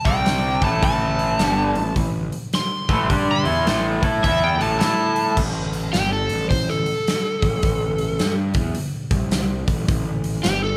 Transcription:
0.05 0.58 C2 medium
0.05 0.61 C3 medium
0.05 0.61 G3 loud
0.05 0.61 C4 medium
0.05 0.62 G5 medium
0.05 kick loud
0.05 open hi-hat soft
0.26 snare loud
0.26 open hi-hat medium
0.62 0.82 A1 medium
0.62 0.81 A2 medium
0.62 0.82 E3 loud
0.62 0.82 A3 loud
0.62 0.83 A5 medium
0.62 kick loud
0.62 open hi-hat soft
0.82 1.36 A1 medium
0.82 1.39 A2 loud
0.82 1.39 E3 loud
0.82 1.39 A3 loud
0.82 1.94 A5 loud
0.82 kick loud
0.82 open hi-hat medium
1.19 open hi-hat soft
1.39 1.73 G1 loud
1.39 1.74 G2 loud
1.39 1.75 D3 medium
1.39 1.75 G3 loud
1.39 snare loud
1.39 open hi-hat medium
1.75 1.95 A1 medium
1.75 1.92 A2 medium
1.75 1.92 E3 medium
1.75 open hi-hat soft
1.96 2.30 A1 medium
1.96 2.25 A2 medium
1.96 2.25 E3 medium
1.96 kick medium
1.96 open hi-hat medium
2.32 open hi-hat soft
2.53 3.27 C6 medium
2.53 snare loud
2.53 open hi-hat medium
2.89 3.09 A1 medium
2.89 3.09 A2 medium
2.89 3.09 E3 loud
2.89 3.09 A3 medium
2.89 kick medium
2.89 open hi-hat soft
3.09 3.43 G2 medium
3.09 3.44 G3 loud
3.09 3.44 D4 loud
3.09 3.45 G4 loud
3.09 kick loud
3.09 open hi-hat medium
3.31 3.85 C6 medium
3.44 3.65 E2 medium
3.44 3.65 E3 medium
3.44 3.65 B3 medium
3.44 3.66 E4 medium
3.44 open hi-hat soft
3.66 4.00 A1 medium
3.66 4.01 A2 medium
3.66 4.01 E3 loud
3.66 4.01 A3 medium
3.66 snare loud
3.66 open hi-hat medium
4.02 4.22 A2 medium
4.02 4.22 A3 medium
4.02 4.23 E4 medium
4.02 4.23 A4 medium
4.02 kick loud
4.02 open hi-hat soft
4.23 4.57 E2 medium
4.23 4.58 E3 medium
4.23 4.58 B3 medium
4.23 4.58 E4 medium
4.23 4.42 E5 medium
4.23 kick loud
4.23 open hi-hat medium
4.44 4.61 G5 medium
4.59 4.80 A1 medium
4.59 4.79 A2 medium
4.59 4.79 E3 medium
4.59 4.79 A3 medium
4.59 4.78 A5 medium
4.59 open hi-hat medium
4.79 5.34 A2 medium
4.79 5.36 A3 medium
4.79 5.36 E4 medium
4.79 5.36 A4 medium
4.79 5.35 A5 medium
4.79 snare loud
4.79 open hi-hat medium
5.16 open hi-hat soft
5.37 5.90 A1 medium
5.37 kick loud
5.37 crash loud
5.73 open hi-hat medium
5.93 6.27 G1 medium
5.93 6.11 G4 medium
5.93 snare loud
5.93 open hi-hat medium
6.13 6.49 A4 medium
6.29 6.49 A1 medium
6.29 open hi-hat medium
6.50 6.84 A1 medium
6.50 6.68 C5 medium
6.50 kick medium
6.50 open hi-hat medium
6.69 8.35 A4 medium
6.69 snare soft
6.86 open hi-hat soft
7.08 snare loud
7.08 open hi-hat medium
7.42 8.16 A1 medium
7.42 kick loud
7.42 open hi-hat medium
7.63 kick loud
7.63 open hi-hat medium
7.98 open hi-hat medium
8.19 8.53 G2 medium
8.19 snare loud
8.19 open hi-hat medium
8.54 8.74 E2 medium
8.54 kick loud
8.54 open hi-hat medium
8.75 muted picked electric bass stroke soft
8.75 open hi-hat medium
9.11 9.64 C2 medium
9.11 kick loud
9.11 open hi-hat medium
9.31 snare loud
9.31 open hi-hat medium
9.68 9.87 A1 medium
9.68 kick medium
9.68 open hi-hat medium
9.88 10.41 A1 medium
9.88 kick loud
9.88 open hi-hat medium
10.24 open hi-hat medium
10.43 10.77 G1 medium
10.43 10.62 G4 medium
10.43 snare loud
10.43 open hi-hat medium
10.64 10.77 A4 medium

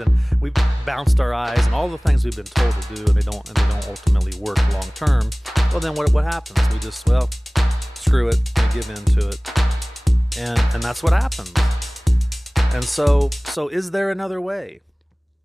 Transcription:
0.07 kick loud
0.32 kick medium
0.57 kick loud
0.57 clap loud
1.07 kick loud
1.46 clap soft
1.57 kick loud
1.57 clap loud
2.07 kick loud
2.07 closed hi-hat medium
2.32 closed hi-hat medium
2.46 closed hi-hat soft
2.57 kick loud
2.57 clap loud
2.57 closed hi-hat medium
2.71 closed hi-hat soft
2.82 closed hi-hat medium
2.96 closed hi-hat soft
3.07 kick loud
3.07 closed hi-hat medium
3.21 closed hi-hat soft
3.32 closed hi-hat medium
3.46 closed hi-hat soft
3.57 kick loud
3.57 clap loud
3.57 closed hi-hat medium
3.71 closed hi-hat soft
3.82 closed hi-hat medium
3.96 closed hi-hat soft
4.07 kick loud
4.07 closed hi-hat medium
4.21 closed hi-hat soft
4.32 closed hi-hat medium
4.46 closed hi-hat soft
4.57 kick loud
4.57 clap loud
4.57 closed hi-hat medium
4.71 closed hi-hat soft
4.82 closed hi-hat medium
4.96 closed hi-hat soft
5.07 kick loud
5.07 closed hi-hat medium
5.21 closed hi-hat soft
5.32 closed hi-hat medium
5.46 clap soft
5.46 closed hi-hat medium
5.57 kick loud
5.57 clap loud
5.57 closed hi-hat medium
5.71 closed hi-hat soft
5.82 closed hi-hat medium
5.96 closed hi-hat soft
6.07 kick loud
6.07 closed hi-hat medium
6.32 closed hi-hat medium
6.46 closed hi-hat medium
6.57 kick loud
6.57 clap loud
6.57 closed hi-hat medium
6.71 closed hi-hat soft
6.82 closed hi-hat medium
6.96 closed hi-hat medium
7.07 kick loud
7.07 closed hi-hat medium
7.21 closed hi-hat soft
7.32 closed hi-hat medium
7.46 closed hi-hat medium
7.57 kick loud
7.57 clap loud
7.57 closed hi-hat medium
7.71 closed hi-hat soft
7.82 closed hi-hat medium
7.96 closed hi-hat medium
8.07 kick loud
8.07 closed hi-hat medium
8.32 kick medium
8.32 closed hi-hat medium
8.46 closed hi-hat medium
8.57 kick loud
8.57 clap loud
8.57 closed hi-hat medium
8.71 closed hi-hat soft
8.82 closed hi-hat medium
8.96 closed hi-hat medium
9.07 kick loud
9.07 closed hi-hat medium
9.21 closed hi-hat soft
9.32 closed hi-hat medium
9.46 clap soft
9.46 closed hi-hat medium
9.57 kick loud
9.57 clap loud
9.57 closed hi-hat medium
9.71 closed hi-hat soft
9.82 closed hi-hat medium
9.96 closed hi-hat medium
10.07 kick loud
10.07 closed hi-hat medium
10.32 open hi-hat loud
10.46 closed hi-hat medium
10.57 kick loud
10.57 clap loud
10.57 closed hi-hat medium
10.71 closed hi-hat soft
10.82 open hi-hat medium
10.96 closed hi-hat medium
11.07 kick loud
11.07 closed hi-hat medium
11.21 closed hi-hat soft
11.32 open hi-hat loud
11.46 closed hi-hat medium
11.57 kick loud
11.57 clap loud
11.57 closed hi-hat medium
11.71 closed hi-hat soft
11.82 open hi-hat medium
11.96 closed hi-hat medium
12.07 kick loud
12.07 closed hi-hat medium
12.21 closed hi-hat soft
12.32 open hi-hat loud
12.46 closed hi-hat medium
12.57 kick loud
12.57 clap loud
12.57 closed hi-hat medium
12.71 closed hi-hat soft
12.82 open hi-hat loud
12.96 closed hi-hat soft
13.07 kick loud
13.07 closed hi-hat medium
13.21 closed hi-hat soft
13.32 open hi-hat loud
13.46 clap soft
13.46 closed hi-hat medium

